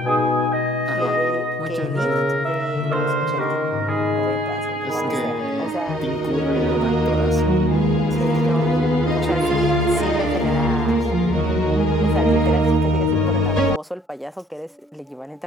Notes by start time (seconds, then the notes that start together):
Already playing: B2 G#3 D#4 D#5
0.01 B4
0.05 B2 G#4 G#5 D#6
0.53 D#5
1.00 B2 G#4 D#6
1.78 C#3
1.83 A#3
1.88 E4
1.92 A#4
1.97 C#3 A#4 E6
2.45 E5
2.73 D3
2.78 A#3
2.82 F4
2.87 D3 G#4 A#4 F6
2.92 C5
3.22 D#3
3.26 A#3
3.31 C#4
3.35 D#3 G4 C#6
3.39 A#4
3.71 G#2
3.76 B3
3.80 D#4
3.85 G#4 B5
3.89 G#3
4.89 D#3 G#4 B5
5.38 C#4 C#5
5.64 D#4 D#5
5.87 D#2 D#3 F#4 A#4 D#5
6.10 D#4
6.32 C#4 A#4 C#5
6.55 B3 F#4 B4
6.78 A#3 A#4
7.02 D#4
7.24 A#3 A#4
7.47 F#3 F#4
7.70 D#3 G#3 F4 G#4 B4 F5
7.94 B3
8.15 A#3 G#4 A#4
8.38 F4
8.60 D#3 B3 B4
8.84 B3
9.06 D#4 G#4 D#5
9.28 F4 F5
9.52 D2 D3 A#4
9.75 A#3
9.97 D#4 G#4 D#5
10.20 D4 F4 D5
10.42 D3 A#3 A#4
10.66 A#3
10.87 A#3 G#4 A#4
11.10 F3 F4
11.32 D#2 D#3 F#3 F#4 A#4 D#5
11.55 D#4
11.77 G#3 G#4 A#4
12.00 D#4
12.22 A#3 A#4
12.45 D#4
12.67 A#4
12.89 D#4
13.11 G1 G2 C#5 D#5
13.34 C#4
13.57 C#4 A#4 C#5